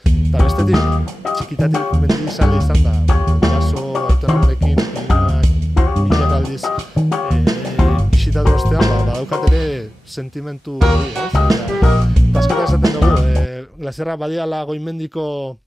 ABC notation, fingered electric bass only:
X:1
M:4/4
L:1/16
Q:"Swing 16ths" 1/4=89
K:Ebmix
V:1 name="Fingered electric bass" clef=bass
E,,3 G,, E,,2 z3 E, z E,, z2 G,, =D,, | E,,3 E,, E,,2 z3 E, z E,, z2 _G,, =D,, | E,,3 G,, E,,2 z3 E, z E,, z2 E,, G,,, | A,,,3 A,,, A,,,2 z8 z2 |
E,, z2 D,, z2 B,,,2 B,,,2 z D,, z E,, D,, =D,, |]